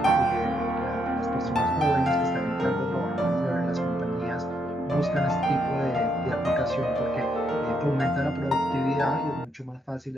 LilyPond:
<<
  \new Staff \with { instrumentName = "Grand piano" } { \time 3/4 \key bes \major \tempo 4 = 116 g''2. | a''8 g''8 f''4 bes'4 | d''4 c''4 r4 | d''16 ees''16 f''16 a''16 g''4 f''8. d''16 |
ees''16 d''16 c''16 ees''16 d''8 c''16 a'16 bes'4 | f''4 bes''4 a''4 | }
  \new Staff \with { instrumentName = "Grand piano" } { \clef bass \time 3/4 \key bes \major <ees,, ees,>16 bes,16 bes16 c'16 bes16 bes'16 c''16 bes'16 c'16 bes16 c'16 bes,16 | <f,, f,>16 c16 a16 c'16 f'16 a'16 c''16 a'16 g,16 d16 f16 bes16 | <f,, f,>16 c16 f16 a16 f'16 a16 a'16 f'16 a16 f'16 a16 c16 | \tuplet 3/2 { bes,,8 f,8 d8 bes8 f'8 bes8 d8 f,8 d8 } |
\tuplet 3/2 { ees,8 bes,8 ees8 bes8 g'8 bes8 ees8 bes,8 ees8 } | \tuplet 3/2 { f,8 c8 ees8 a8 f'8 a8 ees8 c8 ees8 } | }
>>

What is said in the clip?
eh, las personas jóvenes que están entrando a trabajar dentro de las compañías buscan este tipo de, aplicación porque eh, aumenta la productividad y es mucho más fácil